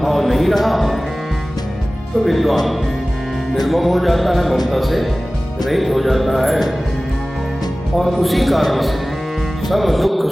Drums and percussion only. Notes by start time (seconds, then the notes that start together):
0.05 hi-hat pedal, open hi-hat
0.30 kick, hi-hat pedal, open hi-hat
0.55 snare, hi-hat pedal, open hi-hat
0.81 kick, hi-hat pedal, open hi-hat
1.06 hi-hat pedal, open hi-hat
1.31 kick, hi-hat pedal, open hi-hat
1.56 snare, hi-hat pedal, open hi-hat
1.69 snare
1.81 kick, hi-hat pedal, open hi-hat
2.07 hi-hat pedal, open hi-hat
2.32 hi-hat pedal, open hi-hat
2.56 snare, hi-hat pedal, open hi-hat
2.82 kick, hi-hat pedal, open hi-hat
3.07 kick, hi-hat pedal, open hi-hat
3.32 hi-hat pedal, open hi-hat
3.58 snare, hi-hat pedal, open hi-hat
3.83 hi-hat pedal, open hi-hat
4.08 kick, hi-hat pedal, open hi-hat
4.33 kick, hi-hat pedal, open hi-hat
4.58 snare, hi-hat pedal, open hi-hat
4.84 kick, hi-hat pedal, open hi-hat
5.09 kick, hi-hat pedal, open hi-hat
5.34 kick, hi-hat pedal, open hi-hat
5.60 snare, hi-hat pedal, open hi-hat
5.72 snare
5.84 hi-hat pedal, open hi-hat
6.10 kick, hi-hat pedal, open hi-hat
6.35 hi-hat pedal, open hi-hat
6.60 snare, hi-hat pedal, open hi-hat
6.86 kick, hi-hat pedal, open hi-hat
7.11 kick, hi-hat pedal, open hi-hat
7.36 hi-hat pedal, open hi-hat
7.61 snare, hi-hat pedal, open hi-hat
7.86 kick, hi-hat pedal, open hi-hat
8.11 hi-hat pedal, open hi-hat
8.37 kick, hi-hat pedal, open hi-hat
8.62 snare, hi-hat pedal, open hi-hat
8.87 kick, hi-hat pedal, open hi-hat
9.12 hi-hat pedal, open hi-hat
9.37 kick, hi-hat pedal, open hi-hat
9.63 snare, hi-hat pedal, open hi-hat
9.75 snare
9.88 kick, hi-hat pedal, open hi-hat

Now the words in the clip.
भाव नहीं रहा तो विद्वान निर्मम हो जाता है, ममता से रहित हो जाता है। और उसी कारण से सम दुख